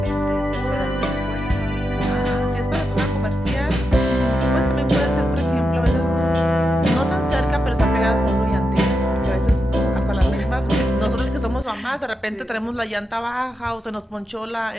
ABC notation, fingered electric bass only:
X:1
M:4/4
L:1/16
Q:1/4=62
K:C
V:1 name="Fingered electric bass" clef=bass
G,,,3 G,,,3 G,,,8 B,,,2 | C,,3 C,,3 E,,8 B,,,2 | C,,3 C,,3 B,,,4 C,,4 C,,2 |]